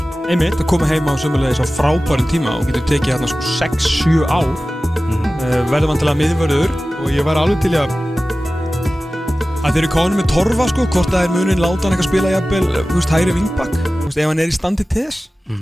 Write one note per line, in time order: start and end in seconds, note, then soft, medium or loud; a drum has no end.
0.00 4.37 D4 medium
0.00 0.51 E4 medium
0.00 0.27 G4 loud
0.00 0.60 A4 medium
0.00 4.37 A4 medium
0.00 2.16 E5 medium
0.11 darbuka ka soft
0.11 darbuka tek medium
0.11 cabasa soft
0.24 1.47 B4 medium
0.39 0.81 D2 medium
0.39 darbuka tek medium
0.39 cabasa medium
0.52 1.22 E4 medium
0.52 cross-stick medium
0.52 cabasa medium
0.67 darbuka ka soft
0.67 darbuka tek medium
0.67 cabasa soft
0.80 1.09 A1 medium
0.80 1.07 F#4 medium
0.80 kick medium
0.80 mid tom medium
0.95 darbuka ka medium
0.95 cabasa medium
1.07 1.19 D2 loud
1.07 1.78 F#4 loud
1.07 cabasa medium
1.22 2.18 E4 medium
1.22 darbuka ka medium
1.22 cabasa soft
1.35 kick medium
1.50 1.72 D2 medium
1.50 2.82 A4 medium
1.50 darbuka dum medium
1.50 cabasa medium
1.63 cross-stick loud
1.63 darbuka ka medium
1.63 cabasa soft
1.78 2.14 D2 medium
1.78 3.02 F#4 medium
1.78 darbuka tek medium
1.78 cabasa soft
2.06 3.92 B3 medium
2.06 cabasa medium
2.19 2.30 D2 medium
2.19 2.74 E4 medium
2.19 8.81 F#5 medium
2.19 kick loud
2.19 darbuka tek medium
2.19 cabasa medium
2.33 darbuka ka soft
2.33 darbuka tek medium
2.33 cabasa soft
2.46 3.69 B4 medium
2.61 3.03 D2 medium
2.61 kick loud
2.61 darbuka tek medium
2.61 cabasa medium
2.74 3.45 E4 medium
2.74 cross-stick loud
2.74 cabasa medium
2.90 darbuka ka soft
2.90 darbuka tek medium
2.90 cabasa soft
3.02 3.31 A1 medium
3.02 3.30 F#4 medium
3.02 kick loud
3.02 mid tom medium
3.02 darbuka dum medium
3.17 darbuka ka medium
3.17 cabasa medium
3.30 3.42 D2 loud
3.30 4.00 F#4 medium
3.30 cabasa medium
3.45 4.41 E4 medium
3.45 darbuka dum medium
3.45 cabasa soft
3.72 3.94 D2 medium
3.72 5.04 A4 medium
3.72 cabasa medium
3.85 cross-stick loud
3.85 cabasa soft
4.00 4.36 D2 medium
4.00 5.30 F#4 medium
4.00 cabasa soft
4.28 6.14 B3 medium
4.28 darbuka dum medium
4.28 cabasa medium
4.40 4.53 E2 loud
4.40 8.81 E4 medium
4.40 4.96 E4 loud
4.40 8.81 B4 medium
4.40 kick loud
4.40 darbuka tek medium
4.40 cabasa medium
4.56 darbuka ka soft
4.56 darbuka tek medium
4.56 cabasa soft
4.69 5.91 B4 medium
4.83 5.26 E2 medium
4.83 darbuka tek medium
4.83 cabasa medium
4.96 5.67 E4 medium
4.96 cross-stick medium
4.96 cabasa medium
5.12 darbuka ka soft
5.12 darbuka tek medium
5.12 cabasa soft
5.24 5.53 B1 medium
5.24 5.51 G4 medium
5.24 kick medium
5.24 mid tom medium
5.39 darbuka ka medium
5.39 cabasa medium
5.52 5.64 E2 loud
5.52 6.22 G4 loud
5.52 cabasa soft
5.67 6.63 E4 medium
5.67 darbuka ka medium
5.67 cabasa soft
5.80 kick loud
5.94 6.16 E2 loud
5.94 7.26 A4 medium
5.94 darbuka dum medium
5.94 cabasa medium
6.07 cross-stick loud
6.07 cabasa medium
6.22 6.59 E2 medium
6.22 7.46 G4 medium
6.22 darbuka tek medium
6.22 cabasa soft
6.50 8.37 B3 medium
6.50 cabasa medium
6.63 6.75 E2 loud
6.63 7.18 E4 loud
6.63 kick loud
6.63 darbuka tek medium
6.63 cabasa medium
6.78 darbuka ka soft
6.78 darbuka tek medium
6.78 cabasa soft
6.91 8.14 B4 medium
7.05 7.48 E2 medium
7.05 kick loud
7.05 darbuka tek medium
7.05 cabasa medium
7.19 7.89 E4 medium
7.19 cross-stick medium
7.19 cabasa medium
7.34 darbuka ka medium
7.34 darbuka tek medium
7.34 cabasa soft
7.46 7.76 B1 medium
7.46 7.74 G4 medium
7.46 kick loud
7.46 mid tom medium
7.46 darbuka dum medium
7.62 darbuka ka medium
7.62 cabasa medium
7.74 7.86 E2 loud
7.74 8.23 G4 medium
7.74 cabasa medium
7.89 8.85 E4 medium
7.89 darbuka dum medium
7.89 cabasa soft
8.17 8.46 B1 medium
8.17 9.63 F#4 medium
8.17 cabasa medium
8.30 9.13 B4 medium
8.30 cross-stick loud
8.30 cabasa medium
8.44 8.81 E2 medium
8.44 8.72 E5 medium
8.44 cabasa soft
8.73 9.76 E5 medium
8.73 darbuka dum medium
8.73 cabasa medium
8.85 8.97 D2 medium
8.85 13.26 D4 medium
8.85 9.40 E4 loud
8.85 13.26 A4 medium
8.85 11.05 E5 medium
8.85 kick loud
8.85 darbuka tek medium
8.85 cabasa medium
9.00 darbuka ka medium
9.00 darbuka tek medium
9.00 cabasa soft
9.13 10.36 B4 medium
9.28 9.70 D2 medium
9.28 darbuka tek medium
9.28 cabasa medium
9.41 10.98 E4 medium
9.41 cross-stick medium
9.41 cabasa medium
9.56 darbuka ka soft
9.56 darbuka tek medium
9.56 cabasa soft
9.68 9.98 A1 medium
9.68 9.96 F#4 medium
9.68 kick medium
9.68 mid tom medium
9.84 darbuka ka medium
9.84 cabasa medium
9.96 10.08 D2 loud
9.96 10.11 F#4 loud
9.96 cabasa soft
10.12 10.67 F#4 medium
10.12 darbuka ka medium
10.12 cabasa soft
10.24 kick loud
10.39 10.61 D2 loud
10.39 11.71 A4 medium
10.39 darbuka dum medium
10.39 cabasa medium
10.52 cross-stick medium
10.52 darbuka ka soft
10.52 cabasa medium
10.66 11.03 D2 medium
10.66 11.91 F#4 medium
10.66 darbuka tek medium
10.66 cabasa soft
10.95 12.81 B3 medium
10.95 cabasa medium
11.07 11.19 D2 loud
11.07 11.63 E4 loud
11.07 13.28 D5 medium
11.07 kick loud
11.07 darbuka tek medium
11.07 cabasa medium
11.23 darbuka ka medium
11.23 darbuka tek medium
11.23 cabasa soft
11.35 12.58 B4 medium
11.50 11.93 D2 medium
11.50 kick medium
11.50 darbuka tek medium
11.50 cabasa medium
11.63 13.20 E4 medium
11.63 cross-stick medium
11.63 cabasa soft
11.79 darbuka ka soft
11.79 darbuka tek medium
11.79 cabasa soft
11.91 12.20 A1 medium
11.91 12.18 F#4 medium
11.91 kick loud
11.91 mid tom medium
11.91 darbuka dum medium
12.05 darbuka ka medium
12.05 cabasa medium
12.19 12.30 D2 loud
12.19 12.33 F#4 loud
12.19 cabasa soft
12.34 12.89 F#4 medium
12.34 darbuka dum medium
12.34 cabasa soft
12.61 12.83 D2 medium
12.61 13.93 A4 medium
12.61 cabasa medium
12.74 cross-stick medium
12.74 cabasa medium
12.89 13.25 D2 medium
12.89 14.07 F#4 medium
12.89 cabasa soft
13.17 14.07 B3 medium
13.17 darbuka dum medium
13.17 cabasa medium
13.30 13.42 E2 medium
13.30 14.07 E4 medium
13.30 13.85 E4 loud
13.30 14.07 B4 medium
13.30 14.07 F#5 medium
13.30 kick loud
13.30 darbuka tek medium
13.30 cabasa medium
13.45 darbuka ka soft
13.45 darbuka tek medium
13.45 cabasa soft
13.58 14.07 B4 medium
13.72 14.07 E2 medium
13.72 darbuka tek medium
13.72 cabasa medium
13.85 14.07 E4 medium
13.85 cross-stick medium
13.85 cabasa soft
14.01 darbuka ka medium
14.01 darbuka tek medium
14.01 cabasa soft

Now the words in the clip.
Einmitt, að koma heima á sömulegis á frábærum tíma og getur tekið hérna sko 6-7 ár mm verður vantilega miðvörður og ég var alveg til í að að þeir eru kánum með torfa sko hvort það er munin láta hann eitthvað spila jafnvel, þú veist, hægri vingbak þú veist, ef hann er í standi til þess mm